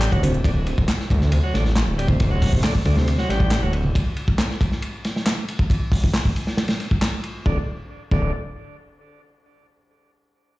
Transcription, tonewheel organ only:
0.00 0.11 G3 loud
0.12 0.22 F#3 medium
0.45 0.51 D3 medium
1.33 1.38 C3 medium
1.44 1.53 F#3 medium
1.54 1.64 D3 medium
1.98 2.08 G3 medium
2.09 2.30 C3 medium
2.31 2.52 F#3 medium
2.53 2.63 C3 medium
2.64 2.74 D3 loud
2.86 2.96 D3 loud
2.97 3.18 C3 medium
3.19 3.29 F#3 medium
3.30 3.61 G3 loud
3.63 3.72 F#3 medium
7.46 7.58 D3 medium
8.12 8.32 D3 medium

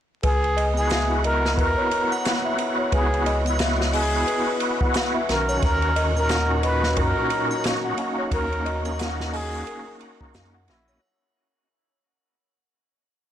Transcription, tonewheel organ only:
0.74 2.54 B3 medium
0.79 2.57 E4 medium
0.79 2.59 F#4 medium
2.56 3.40 B3 medium
2.62 3.43 E4 medium
2.62 3.45 F#4 medium
3.43 5.24 B3 medium
3.50 5.27 E4 medium
3.50 5.28 F#4 medium
5.29 6.13 D#3 medium
5.29 6.11 C#4 medium
5.35 6.14 F#4 medium
6.13 7.94 A#2 medium
6.13 7.95 C#4 medium
6.19 7.97 D#4 medium
6.19 7.98 F#4 medium
7.94 8.79 A#3 medium
7.94 8.80 C#4 medium
8.01 8.82 D#4 medium
8.01 8.84 F#4 medium
8.82 10.63 A#3 medium
8.82 10.64 C#4 medium
8.88 10.66 D#4 medium
8.88 10.67 F#4 medium
10.66 10.99 A#3 medium
10.66 11.00 C#4 medium
10.66 11.01 D#5 medium
10.71 11.02 F#4 medium

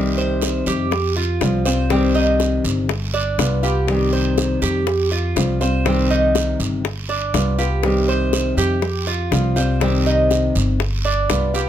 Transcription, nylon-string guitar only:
0.00 0.90 C3 medium
0.00 0.91 D#3 medium
0.00 0.91 G3 medium
0.00 0.91 C4 medium
0.00 0.92 G4 medium
0.91 muted nylon-string guitar stroke medium
1.41 1.65 F3 medium
1.41 1.65 G3 medium
1.41 1.65 C4 medium
1.41 1.64 F4 medium
1.65 1.90 G3 medium
1.65 1.90 C4 medium
1.65 1.89 F4 medium
1.90 2.88 C3 medium
1.90 2.88 D#3 medium
1.90 2.89 G3 medium
1.90 2.89 C4 medium
1.90 2.90 G4 medium
2.89 muted nylon-string guitar stroke medium
3.38 3.62 G3 soft
3.38 3.63 B3 medium
3.38 3.62 F4 medium
3.63 3.88 B3 medium
3.63 3.87 F4 medium
3.87 4.86 C3 medium
3.87 4.86 D#3 medium
3.87 4.87 G3 medium
3.87 4.86 C4 medium
3.87 4.87 G4 medium
4.87 muted nylon-string guitar stroke medium
5.36 5.60 F3 medium
5.36 5.60 G3 medium
5.36 5.60 C4 medium
5.36 5.59 F4 medium
5.61 5.85 G3 medium
5.61 5.85 C4 medium
5.61 5.84 F4 medium
5.85 6.83 C3 medium
5.85 6.84 D#3 medium
5.85 6.84 G3 medium
5.85 6.84 C4 medium
5.85 6.85 G4 medium
6.84 muted nylon-string guitar stroke medium
7.34 7.58 G3 medium
7.34 7.58 B3 medium
7.34 7.57 F4 medium
7.58 7.83 B3 medium
7.58 7.82 F4 medium
7.83 8.81 C3 medium
7.83 8.81 D#3 medium
7.83 8.82 G3 medium
7.83 8.81 C4 medium
7.83 8.82 G4 medium
8.82 muted nylon-string guitar stroke medium
9.31 9.55 F3 medium
9.31 9.56 G3 soft
9.31 9.56 C4 medium
9.31 9.55 F4 medium
9.56 9.81 G3 medium
9.56 9.81 C4 medium
9.56 9.80 F4 medium
9.80 10.79 C3 medium
9.80 10.79 D#3 medium
9.80 10.80 G3 medium
9.80 10.80 C4 medium
9.80 10.80 G4 medium
10.80 muted nylon-string guitar stroke medium
11.29 11.53 G3 soft
11.29 11.54 B3 medium
11.29 11.53 F4 medium
11.54 11.68 B3 medium
11.54 11.68 F4 medium

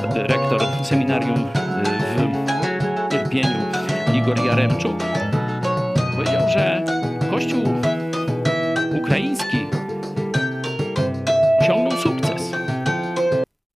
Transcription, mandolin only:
0.00 0.32 F5 medium
0.30 0.59 C#5 medium
0.60 1.55 F5 medium
1.56 1.85 F#5 medium
1.85 2.45 A5 loud
2.48 3.08 G#5 loud
3.11 3.20 E5 medium
3.43 3.72 G#5 medium
3.74 3.79 F#5 medium
3.89 4.33 E5 medium
4.37 4.96 D5 medium
5.00 5.15 E5 medium
5.15 5.90 A4 medium
5.64 5.96 C#5 medium
5.97 6.25 D#5 medium
6.26 6.91 E5 medium
6.88 7.83 F#5 medium
7.83 7.92 E5 medium
8.13 8.22 D#5 medium
8.45 8.75 E5 medium
8.76 9.39 G5 loud
9.39 10.34 A5 loud
10.34 10.64 G5 loud
10.64 10.94 A#4 medium
10.96 11.05 C5 medium
11.27 11.90 E5 loud
11.91 12.20 D5 medium
12.23 12.31 E5 medium
12.53 12.83 G5 loud
12.86 13.18 G5 medium
13.16 13.44 C5 medium

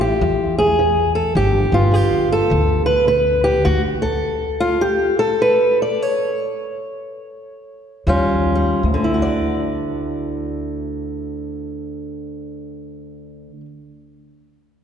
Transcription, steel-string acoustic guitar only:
0.00 0.17 E3 medium
0.00 1.34 A3 soft
0.00 0.58 G4 medium
0.22 0.75 E2 medium
0.58 1.15 G#4 loud
0.79 1.32 E3 medium
1.15 1.36 A4 medium
1.36 1.89 G2 medium
1.36 1.92 G4 medium
1.72 3.63 B3 soft
1.72 2.51 F4 medium
1.92 2.46 D3 medium
1.92 2.32 G4 medium
2.32 2.85 A4 loud
2.50 3.03 D3 medium
2.86 3.07 B4 loud
3.07 3.61 D3 medium
3.07 3.44 B4 loud
3.44 3.65 G4 medium
3.65 4.14 D2 medium
3.65 3.81 F#4 loud
4.02 4.81 A4 medium
4.60 4.82 F4 loud
4.81 5.19 G4 loud
5.19 6.03 A4 loud
5.42 5.82 B4 loud
5.82 6.02 D5 loud
6.02 8.06 C#5 loud
8.07 8.78 D#2 medium
8.07 8.54 G3 medium
8.07 8.80 C#4 medium
8.07 8.81 F4 medium
8.55 8.84 G3 medium
8.85 13.50 D2 medium
8.94 13.55 D3 medium
9.04 13.60 E4 medium
9.14 13.65 F#4 medium
9.22 13.65 D5 medium

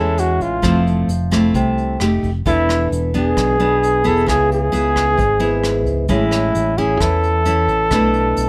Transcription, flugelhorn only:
0.00 0.21 A4 medium
0.19 0.44 F#4 medium
0.42 0.87 F4 medium
2.47 2.88 E4 medium
3.18 4.08 G#4 medium
4.07 4.28 A4 medium
4.29 4.49 G#4 medium
4.52 5.84 G#4 medium
6.12 6.80 E4 medium
6.78 7.02 G#4 medium
7.00 8.49 A4 loud

